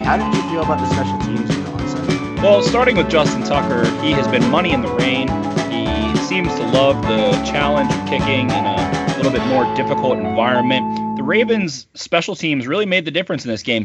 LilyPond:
<<
  \new Staff \with { instrumentName = "Clean electric guitar" } { \time 4/4 \key a \major \tempo 4 = 206 <e'' g''>8 <a'' c'''>8 <a'' c'''>8 <a'' c'''>8 a''2 | r2. d''4 | r8 b'8 a'8 a'4 r4. | r2. c''4 |
r8 b'8 g'8 e'4 r8 e''4~ | e''8 d''8 c''8 a'2 r8 | r8 g''4. c'''8 a''4.~ | a''8 r8 <fis'' a''>8 <fis'' a''>8 <d'' fis''>8 <d'' fis''>8 <cis'' e''>8 e''8 |
r8 a''2 e''8 fis''8 e''8 | a''1 | }
  \new Staff \with { instrumentName = "Upright piano" } { \time 4/4 \key a \major r1 | r1 | <cis'' e'' a''>8 <cis'' e'' b''>8 <cis'' e'' a''>8 <cis'' e'' a''>8 <cis'' e'' a''>8 <cis'' e'' a''>8 <cis'' e'' a''>8 <cis'' e'' fis''>8 | <cis'' e'' a''>8 <cis'' e'' a''>8 <cis'' e'' a''>8 <cis'' e'' a''>8 <cis'' e'' a''>8 <cis'' e'' a''>8 <cis'' e'' a''>8 <cis'' e'' fis''>8 |
<b' e'' gis''>8 <b' e'' fis''>8 <b' e'' fis''>8 <b' e'' gis''>8 <b' e'' gis''>8 <b' e'' gis''>8 <b' e'' gis''>8 <b' e'' gis''>8 | <d'' fis'' a''>8 <d'' fis'' a''>8 <d'' fis'' a''>8 <d'' fis'' a''>8 <d'' fis'' a''>8 <d'' fis'' a''>8 <d'' fis'' a''>8 <d'' fis'' b''>8 | <cis'' e'' a''>8 <cis'' e'' b''>8 <cis'' e'' a''>8 <cis'' e'' a''>8 <d'' fis'' a''>8 <d'' fis'' b''>8 <d'' fis'' a''>8 <d'' fis'' a''>8 | <cis'' e'' a''>8 <cis'' e'' a''>8 <cis'' e'' a''>8 <cis'' e'' a''>8 <b' e'' gis''>8 <b' e'' gis''>8 <b' e'' gis''>8 <b' e'' b''>8 |
<cis'' e'' a''>1~ | <cis'' e'' a''>1 | }
  \new Staff \with { instrumentName = "Steel-string acoustic guitar" } { \time 4/4 \key a \major <d fis a fis' b'>8 <a fis' b'>8 <fis a fis'>8 <a fis' b'>8 <d fis a fis' b'>8 <a fis' b'>8 <fis a fis' b'>8 <a fis' b'>8 | <d fis a fis' b'>8 <a fis' b'>8 <fis a fis' b'>8 <a fis' b'>8 <d fis a fis' b'>8 <a fis' b'>8 <fis a fis' b'>8 <a fis' b'>8 | <a, e fis a cis' a'>8 <fis a cis' a'>8 <fis a cis' a'>8 <fis a cis' a'>8 <a, e fis a cis' a'>8 <fis a cis' a'>8 <fis a cis' a'>8 <fis a cis' a'>8 | <a, e fis a cis' a'>8 <fis a cis' a'>8 <fis a cis' a'>8 <fis a cis' a'>8 <a, e fis a cis' a'>8 <fis a cis' a'>8 <fis a cis' a'>8 <fis a cis' a'>8 |
<e gis b cis' gis'>8 <b cis' gis'>8 <gis b>8 <b cis' gis'>8 <e gis b cis' gis'>8 <b cis' gis'>8 <gis b cis' gis'>8 <b cis' gis'>8 | <d fis b fis' a'>8 <b fis' a'>8 <fis b fis' a'>8 <b fis' a'>8 <d fis b fis' a'>8 <b fis' a'>8 <fis b fis' a'>8 <b fis' a'>8 | <a, e fis a cis' a'>8 <fis a cis' a'>8 <fis a cis' a'>8 <fis a cis' a'>8 <d fis b fis' a'>8 <b fis' a'>8 <fis b fis' a'>8 <b fis' a'>8 | <a, e fis a cis' a'>8 <fis a cis' a'>8 <fis a cis' a'>8 <fis a cis' a'>8 <e gis b cis' gis'>8 <b cis' gis'>8 <gis b cis' gis'>8 <b cis' gis'>8 |
<a, e fis a cis' a'>1~ | <a, e fis a cis' a'>1 | }
  \new Staff \with { instrumentName = "Clean electric guitar" } { \clef bass \time 4/4 \key a \major <d a>4 <d b>4 <d c'>4 <d b>4 | <d a>4 <d b>4 <d c'>4 <d b>4 | <a, e>4 <a, fis>4 <a, g>4 <a, fis>4 | <a, e>4 <a, fis>4 <a, g>4 <a, fis>4 |
<e, b,>4 <e, cis>4 <e, d>4 <e, cis>4 | <d a>4 <d b>4 <d c'>4 <d b>4 | <a, e>4 <a, fis>4 <d a>4 <d b>4 | <a, e>4 <a, fis>4 <e, b,>4 <e, cis>4 |
<a e' fis' cis''>1~ | <a e' fis' cis''>1 | }
  \new Staff \with { instrumentName = "Upright bass" } { \clef bass \time 4/4 \key a \major d,4 fis,4 fis,4 g,4 | b,4 d4 d4 b,8 a,8 | a,,4 cis,4 cis,4 d,4 | fis,4 a,4 a,4 g,8 e,8 |
e,,4 gis,,4 gis,,4 a,,4 | d,4 d4 d4 b,8 a,8 | a,,4 cis,4 d,4 g,4 | a,,4 a,4 e,,4 d,8 b,,8 |
a,,1~ | a,,1 | }
  \new DrumStaff \with { instrumentName = "Drums" } \drummode { \time 4/4 <bd sn>16 sn16 sn8 <hhp sn>8 sn8 <bd sn>8 sn16 sn16 <hhp sn>8 sn8 | <bd sn>8 sn8 <hhp sn>8 sn8 <bd sn>8 sn16 sn16 <hhp sn>8 sn8 | <bd sn>8 sn8 <hhp sn>8 sn16 sn16 <bd sn>8 sn16 sn16 <hhp sn>8 sn8 | <bd sn>16 sn16 sn16 sn16 <hhp sn>8 sn16 sn16 <bd sn>8 sn16 sn16 <hhp sn>8 sn8 |
<bd sn>8 sn8 <hhp sn>8 sn8 <bd sn>8 sn16 sn16 <hhp sn>8 sn8 | <bd sn>16 sn16 sn16 sn16 <hhp sn>8 sn8 <bd sn>8 sn16 sn16 <hhp sn>8 sn8 | <bd sn>8 sn16 sn16 <hhp sn>8 sn16 sn16 <bd sn>8 sn16 sn16 <hhp sn>8 sn8 | <bd sn>4 <hhp sn>4 <bd sn>8 sn8 <hhp sn>8 sn8 |
<cymc bd>4 r4 r4 r4 | r4 r4 r4 r4 | }
>>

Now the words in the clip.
How did you feel about the special teams unit on Sunday? Well, starting with Justin Tucker, he has been money in the rain. He seems to love the challenge of kicking in a little bit more difficult environment. The Ravens special teams really made the difference in this game.